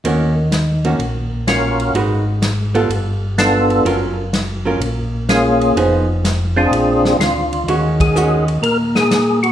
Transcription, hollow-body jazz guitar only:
X:1
M:4/4
L:1/8
Q:"Swing" 1/4=126
K:Gblyd
V:1 name="Hollow-body jazz guitar"
[E,B,DG] z2 [E,B,DG] z4 | [A,EG_c] z2 [=G,_CF=A] z4 | [G,DFB] z2 [G,DFB] z4 | [F,_CEA] z2 [A,=DF] z4 |
[E,A,DG]2 [E,A,DG] z4 z |]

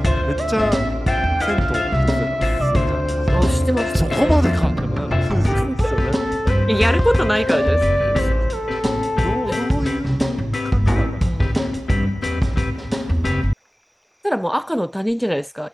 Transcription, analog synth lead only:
X:1
M:4/4
L:1/16
Q:"Swing 16ths" 1/4=89
K:Am
V:1 name="Analog synth lead"
c2 e2 e2 g2 f2 f e4 d | c8 z8 | G2 A2 A2 c2 c4 d4 | c2 A8 z6 |
z16 |]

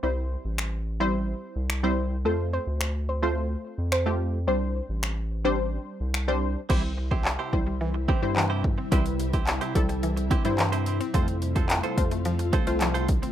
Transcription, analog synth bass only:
X:1
M:4/4
L:1/16
Q:1/4=108
K:C
V:1 name="Analog synth bass" clef=bass
C,,3 A,,,8 C,,4- C,, | F,,3 D,,8 F,,4- F,, | C,,3 A,,,8 C,,4- C,, | C,,6 C,,4- C,, G,,4- G,, |
C,,6 C,,4- C,, G,,4- G,, | F,,6 F,,4- F,, C,,4- C,, |]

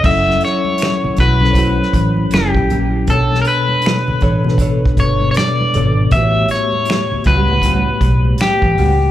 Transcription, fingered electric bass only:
X:1
M:4/4
L:1/16
Q:"Swing 16ths" 1/4=79
K:F#phr
V:1 name="Fingered electric bass" clef=bass
F,,,2 z4 B,,,4 A,,,2 F,,, ^A,,, A,,,2 | B,,,2 z4 A,,,4 G,,,2 z2 ^G,,,2 | A,,,2 z4 C,,4 B,,,2 z A,,, C,,2 |]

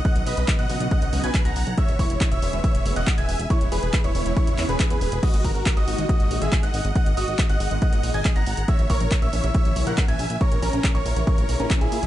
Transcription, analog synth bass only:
X:1
M:4/4
L:1/16
Q:1/4=139
K:G#m
V:1 name="Analog synth bass" clef=bass
z B,,, B,,, B,,, z B,,, B,,, B,,, z B,,, C,, B,,, z B,,, B,,, B,,, | z E,,, E,,, E,,, z E,,, E,,, E,,, z E,,, F,,, E,,, z E,,, E,,, E,,, | z E,,, E,,, E,,, z E,,, E,,, E,,, z E,,, E,, E,,, z E,, E,,, E,,, | z G,,, G,,, G,,, z G,,, G,,, G,,, z G,,, A,,, G,,, z G,,, G,,, G,,, |
z G,,, G,,, G,,, z G,,, G,,, G,,, z G,,, A,,, G,,, z G,,, G,,, G,,, | z A,,, A,,, A,,, z A,,, A,,, A,,, z A,,, B,,, A,,, z A,,, A,,, A,,, | z A,,, A,,, A,,, z A,,, A,,, A,,, z A,,, B,,, A,,, z A,,, A,, A,,, |]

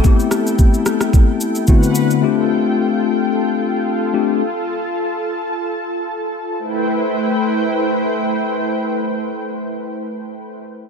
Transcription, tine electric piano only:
X:1
M:4/4
L:1/8
Q:"Swing 16ths" 1/4=110
K:Am
V:1 name="Tine electric piano"
[A,B,CEG]6 [D,A,B,CE^F]2 | [A,CDFG]6- [A,CDFG] [A,CDFG] | z8 | z8 |
z8 |]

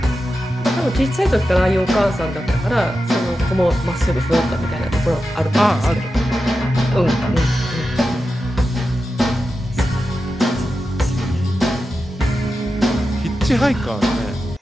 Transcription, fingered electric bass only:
X:1
M:4/4
L:1/16
Q:1/4=99
K:Cblyd
V:1 name="Fingered electric bass" clef=bass
C,,3 C,2 C,2 z E,,4 A,,,2 C,, z | B,,,3 B,,2 F,,,3 B,,,2 D,,3 F,,,2 E,,, | A,,,3 A,,2 A,,2 z =C,,4 A,,,2 B,,,2 | C,,2 z G,,,2 C,2 C,,3 C,, z G,,,2 A,,,2 |
G,,,3 E,,, z G,,,2 G,,,3 G,,2 G,,, z E,,, z | D,,,2 z A,,,2 D,,2 D,,,3 D,,, z A,,,2 F,,,2 |]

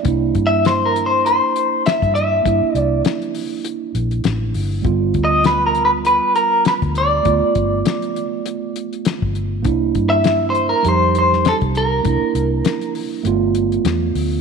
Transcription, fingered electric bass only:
X:1
M:4/4
L:1/16
Q:"Swing 16ths" 1/4=100
K:Cmix
V:1 name="Fingered electric bass" clef=bass
C,,2 G,,8 z3 G,,3 | G,, z C,,2 z6 B,,,2 A,,,2 G,,,2 | G,,,2 D,,8 z3 D,,3 | D,, z G,,,2 z8 z G,,,3 |
C,,2 G,,6 F,,4- F,, C,,3 | C,, z C,,2 z4 G,,,4 E,,2 D,,2 |]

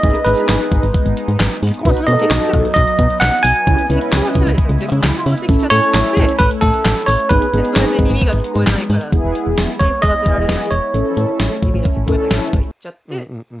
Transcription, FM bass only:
X:1
M:4/4
L:1/16
Q:1/4=132
K:E
V:1 name="FM bass" clef=bass
G,,, z G,,, z G,,, z G,,, G,,, z G,,, z G,, G,,, z G,, z | B,,, z B,, z B,,, z B,,, z B,,, z B,, z B,,, z B,,, z | C,, z C,, z C,, z C,, C,, z C,, z C, C,, z C, z | A,,, z A,, z A,,, z A,,, z A,,, z A,, z A,,, z A,,, z |
G,,, z G,,, z G,,, z G,,, G,,, z G,,, z G,, G,,, z G,, z | E,,, E,,, z E,,, E,,, z E,,, z E,,, z E,,, E,,, E,,, z E,,, z | A,,, z A,, z A,,, z A,,, A,,, z A,,, A,,, z A,,, z G,,, z |]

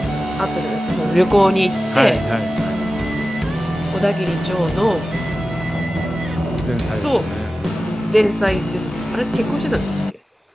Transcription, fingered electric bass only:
X:1
M:4/4
L:1/8
Q:1/4=71
K:Dmix
V:1 name="Fingered electric bass" clef=bass
D,,2 F,,2 A,,2 D,,2 | E,,,2 G,,,2 B,,,2 B,,,2 | E,,, E,,, A,,,2 ^A,,, =A,,,2 G,,, |]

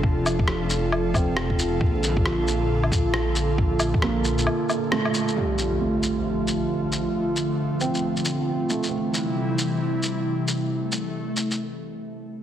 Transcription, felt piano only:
X:1
M:4/4
L:1/16
Q:"Swing 16ths" 1/4=135
K:Dm
V:1 name="Felt piano"
D3 z6 z C6- | C z12 z3 | z4 B,6- B, z A,4 | G,4 A,6- A, z4 z |
z6 C6- C z A, C- | C3 z12 z | z16 |]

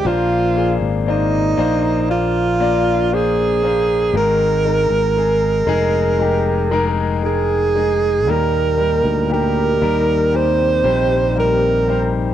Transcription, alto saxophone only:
X:1
M:4/4
L:1/16
Q:1/4=58
K:Eb
V:1 name="Alto saxophone"
F3 z E4 F4 A4 | B8- B3 z A4 | B4 B4 c4 B3 z |]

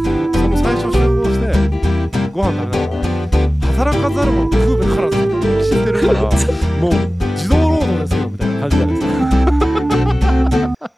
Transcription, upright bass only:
X:1
M:4/4
L:1/8
Q:"Swing" 1/4=201
K:C
V:1 name="Upright bass" clef=bass
G,,, z F,,,2 A,,,2 B,,,2 | C,,2 D,,2 E,,2 F,, z | G,,2 E,,2 F,,2 D,,2 | C,,2 G,,,2 A,,,2 _B,,,2 |
G,,, z A,,,2 G,,,2 _B,,,2 | C,,2 D,,2 E,,2 F,,2 | G,,2 E,,2 F,,2 G,,2 | A,,2 E,,2 D,,2 C,,2 |
D,,2 B,,,2 C,,2 D,,2 |]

